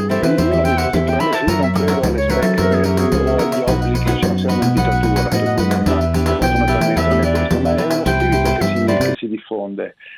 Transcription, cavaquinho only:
0.10 0.22 E4 medium
0.10 0.23 G4 medium
0.10 0.22 C5 medium
0.10 0.21 E5 medium
0.22 0.36 G4 soft
0.22 0.36 C5 soft
0.22 0.36 E5 soft
0.37 0.63 E4 medium
0.37 0.63 G4 medium
0.37 0.64 C5 medium
0.37 0.64 E5 medium
0.64 0.75 E4 soft
0.64 0.75 G4 soft
0.64 0.76 C5 medium
0.64 0.76 E5 medium
0.77 0.87 E4 medium
0.77 0.87 G4 medium
0.77 0.87 C5 medium
0.77 0.87 E5 medium
1.07 1.18 G4 soft
1.07 1.18 C5 soft
1.07 1.19 E5 soft
1.19 1.32 E4 medium
1.19 1.32 G4 medium
1.19 1.31 C5 medium
1.19 1.30 E5 medium
1.32 1.46 G4 soft
1.32 1.45 E5 medium
1.47 1.60 F#4 medium
1.47 1.60 A#4 medium
1.47 1.60 C#5 medium
1.47 1.60 E5 medium
1.61 1.73 A#4 soft
1.61 1.74 C#5 soft
1.61 1.74 E5 soft
1.74 1.86 F#4 medium
1.74 1.87 A#4 medium
1.74 1.87 C#5 medium
1.74 1.88 E5 medium
1.88 1.97 F#4 medium
1.88 1.97 A#4 medium
1.88 1.97 C#5 medium
1.88 1.98 E5 medium
2.29 2.42 F#4 medium
2.29 2.42 A#4 medium
2.29 2.42 C#5 medium
2.29 2.40 E5 medium
2.42 2.56 A#4 soft
2.42 2.56 C#5 soft
2.42 2.55 E5 soft
2.57 2.83 F#4 medium
2.57 2.84 A#4 medium
2.57 2.84 C#5 medium
2.57 2.84 E5 medium
2.84 2.96 F#4 medium
2.84 2.97 A#4 medium
2.84 2.97 C#5 medium
2.84 2.97 E5 medium
2.97 3.07 F#4 medium
2.97 3.07 A#4 medium
2.97 3.07 C#5 medium
2.97 3.07 E5 medium
3.26 3.37 A#4 soft
3.26 3.38 C#5 soft
3.26 3.38 E5 medium
3.38 3.51 F#4 medium
3.38 3.51 A#4 medium
3.38 3.51 C#5 medium
3.38 3.50 E5 medium
3.52 3.66 A#4 soft
3.52 3.65 C#5 soft
3.52 3.65 E5 medium
3.67 3.79 F#4 medium
3.67 3.80 B4 medium
3.67 3.80 D#5 medium
3.67 3.79 F#5 medium
3.81 3.92 B4 soft
3.81 3.93 D#5 soft
3.81 3.93 F#5 soft
3.93 4.04 F#4 medium
3.93 4.04 B4 medium
3.93 4.05 D#5 medium
3.93 4.05 F#5 medium
4.05 4.16 F#4 medium
4.05 4.16 B4 medium
4.05 4.16 D#5 medium
4.05 4.16 F#5 medium
4.48 4.61 F#4 medium
4.48 4.61 B4 medium
4.48 4.60 D#5 medium
4.48 4.59 F#5 medium
4.60 4.75 B4 soft
4.60 4.75 D#5 soft
4.60 4.74 F#5 medium
4.76 5.02 F#4 medium
4.76 5.02 B4 medium
4.76 5.03 D#5 medium
4.76 5.03 F#5 medium
5.03 5.15 F#4 soft
5.03 5.16 B4 soft
5.03 5.16 D#5 medium
5.03 5.16 F#5 medium
5.17 5.26 F#4 medium
5.17 5.26 B4 medium
5.17 5.27 D#5 medium
5.17 5.26 F#5 medium
5.46 5.58 B4 soft
5.46 5.58 D#5 soft
5.46 5.58 F#5 soft
5.58 5.71 F#4 medium
5.58 5.71 B4 medium
5.58 5.71 D#5 medium
5.58 5.70 F#5 medium
5.71 5.85 B4 soft
5.71 5.85 D#5 soft
5.71 5.85 F#5 soft
5.86 5.99 D4 medium
5.86 5.99 G4 medium
5.86 5.99 B4 medium
5.86 6.00 E5 medium
6.01 6.12 G4 soft
6.01 6.14 B4 soft
6.01 6.13 E5 soft
6.13 6.25 D4 medium
6.13 6.25 G4 medium
6.13 6.26 B4 medium
6.13 6.26 E5 medium
6.26 6.36 D4 medium
6.26 6.36 G4 medium
6.26 6.36 B4 medium
6.26 6.36 E5 medium
6.67 6.81 D4 medium
6.67 6.81 G4 medium
6.67 6.80 B4 medium
6.67 6.79 E5 medium
6.81 6.95 G4 soft
6.81 6.94 B4 soft
6.81 6.94 E5 medium
6.96 7.21 D4 medium
6.96 7.22 G4 medium
6.96 7.23 B4 medium
6.96 7.23 E5 medium
7.22 7.35 D4 medium
7.22 7.34 G4 medium
7.22 7.35 B4 medium
7.22 7.35 E5 medium
7.36 7.46 D4 medium
7.36 7.45 G4 medium
7.36 7.46 B4 medium
7.36 7.46 E5 medium
7.65 7.76 G4 soft
7.65 7.77 B4 soft
7.65 7.77 E5 medium
7.77 7.90 D4 medium
7.77 7.90 G4 medium
7.77 7.90 B4 medium
7.77 7.89 E5 medium
7.90 8.05 G4 soft
7.90 8.04 B4 soft
7.90 8.04 E5 medium
8.05 8.18 E4 medium
8.05 8.19 B4 medium
8.05 8.18 C5 medium
8.05 8.19 G5 medium
8.20 8.32 B4 soft
8.20 8.32 C5 soft
8.20 8.33 G5 medium
8.31 8.45 E4 medium
8.31 8.45 B4 medium
8.31 8.44 C5 medium
8.31 8.45 G5 medium
8.46 8.55 E4 medium
8.46 8.56 B4 medium
8.46 8.55 C5 medium
8.46 8.56 G5 medium
8.87 9.00 E4 medium
8.87 9.00 B4 medium
8.87 9.01 C5 medium
8.87 8.99 G5 medium
9.00 9.14 B4 medium
9.00 9.15 C5 soft
9.00 9.14 G5 soft

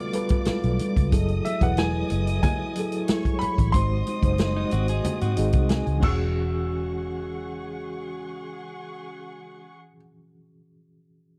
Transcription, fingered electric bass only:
0.48 muted fingered electric bass stroke medium
0.64 0.77 B1 medium
0.97 1.10 C#2 loud
1.13 1.39 F#1 loud
1.62 2.02 E1 medium
2.12 2.38 F#1 loud
3.42 muted fingered electric bass stroke soft
3.59 3.72 A1 loud
3.74 4.01 G#1 loud
4.23 4.64 F#1 medium
4.73 4.99 G#1 medium
5.22 5.35 G#2 medium
5.38 5.51 G#1 medium
5.54 5.81 C2 medium
5.87 6.00 C#2 medium
6.03 9.95 E1 loud

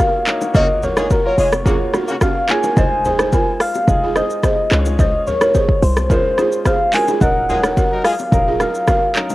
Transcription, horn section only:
0.55 0.66 C#3 loud
0.55 0.66 A#3 loud
0.55 0.66 F#4 loud
0.97 1.08 G#3 medium
0.97 1.08 F4 medium
0.97 1.08 G#4 medium
1.25 1.36 F#3 medium
1.25 1.35 F4 medium
1.25 1.35 A#4 loud
1.38 1.50 G#3 medium
1.38 1.50 F4 medium
1.38 1.50 G#4 medium
1.66 1.77 C#3 medium
1.66 1.77 A#3 medium
1.66 1.77 F#4 medium
2.08 2.16 C#3 medium
2.08 2.16 A#3 medium
2.08 2.16 F#4 medium
7.49 7.61 G#3 medium
7.49 7.61 F4 medium
7.49 7.61 G#4 medium
7.91 8.02 F#3 medium
7.91 8.02 D#4 medium
7.91 8.02 A#4 medium
8.05 8.13 G#3 medium
8.05 8.13 F4 medium
8.05 8.13 G#4 medium

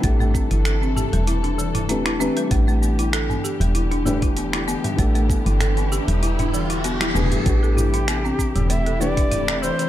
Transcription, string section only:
0.00 2.47 C3 medium
0.00 2.47 E3 medium
0.00 2.47 A3 medium
0.04 2.49 A4 medium
2.51 7.42 D3 medium
2.51 7.42 B3 medium
2.51 7.42 G4 medium
4.98 7.43 E4 medium
7.46 9.89 C3 medium
7.46 9.89 A3 medium
7.46 9.89 E4 medium
7.46 9.89 G4 medium

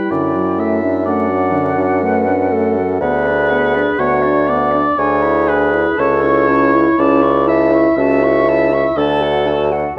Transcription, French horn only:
0.00 0.11 G3 medium
0.11 0.36 D3 medium
0.35 0.59 F#3 medium
0.58 0.83 A3 medium
0.82 1.07 D4 medium
1.06 1.31 A3 medium
1.29 1.55 F#3 medium
1.53 1.79 D3 medium
1.78 2.04 F#3 medium
2.02 2.28 A3 medium
2.26 2.53 D4 medium
2.51 2.78 A3 medium
2.77 3.01 F#3 medium
3.03 3.29 B3 medium
3.28 3.53 D4 medium
3.52 3.78 B3 medium
3.76 4.00 D4 medium
4.00 4.27 B3 medium
4.25 4.51 D4 medium
4.50 4.76 B3 medium
4.74 4.98 D4 medium
4.99 5.25 D4 medium
5.24 5.50 E4 medium
5.48 5.75 D4 medium
5.74 5.98 E4 medium
5.99 6.27 C#4 medium
6.25 6.51 E4 medium
6.49 6.76 C#4 medium
6.74 6.98 E4 medium
6.98 7.25 C#4 medium
7.23 7.49 E4 medium
7.47 7.73 C#4 medium
7.72 7.96 E4 medium
7.97 8.24 C#4 medium
8.22 8.48 E4 medium
8.46 8.73 C#4 medium
8.71 8.96 E4 medium
8.97 9.23 A4 medium
9.21 9.48 F#4 medium
9.47 9.73 A4 medium
9.71 9.98 F#4 medium

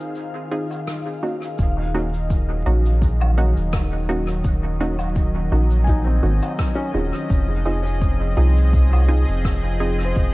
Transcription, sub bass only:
1.59 2.63 D#1 loud
2.66 3.53 A#1 medium
3.56 4.41 D#1 loud
4.45 5.49 D#1 medium
5.51 6.20 A#1 medium
6.23 6.40 G#1 loud
6.94 7.11 D#1 medium
7.30 8.34 F1 loud
8.37 9.24 C2 medium
9.28 10.13 F1 loud
10.16 10.33 F1 medium

